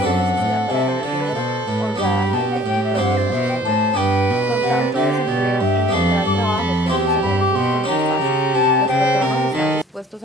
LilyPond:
<<
  \new Staff \with { instrumentName = "Flute" } { \time 6/8 \key g \major \tempo 4. = 61 fis''4 e''16 c''16 d''16 b'16 c''8 b'8 | b''8 a''16 fis''16 g''16 e''16 fis''16 d''16 e''16 g''16 a''8 | g''4 fis''16 d''16 e''16 c''16 d''8 e''8 | f''8 d'''16 c'''16 b''8 c'''16 a''16 b''16 d'''16 c'''8 |
bes''4 a''8 g''4 r8 | }
  \new Staff \with { instrumentName = "Violin" } { \time 6/8 \key g \major a'2. | g'4. c''4. | b'4. g'4. | a'4. g'4. |
g'4. c''8 bes'8 a'8 | }
  \new Staff \with { instrumentName = "Harpsichord" } { \time 6/8 \key g \major <c' d' a'>2. | <b d' g'>4. <c' e' g'>4. | <b d' g'>2. | <b d' g'>4. <c' e' g'>4. |
<des' g'>2. | }
  \new Staff \with { instrumentName = "Harpsichord" } { \clef bass \time 6/8 \key g \major fis,8 a,8 c8 d8 b,8 a,8 | g,8 b,8 a,8 g,8 b,8 a,8 | g,8 b,8 c8 d8 b,8 g,8 | f,8 g,8 f,8 e,8 g,8 b,8 |
ees8 des8 c8 des8 c8 ees8 | }
  \new Staff \with { instrumentName = "Cello" } { \clef bass \time 6/8 \key g \major fis,8 a,8 c8 d8 b,8 a,8 | g,8 b,8 a,8 g,8 b,8 a,8 | g,8 b,8 c8 d8 b,8 g,8 | f,8 g,8 f,8 e,8 g,8 b,8 |
ees8 des8 c8 des8 c8 ees8 | }
>>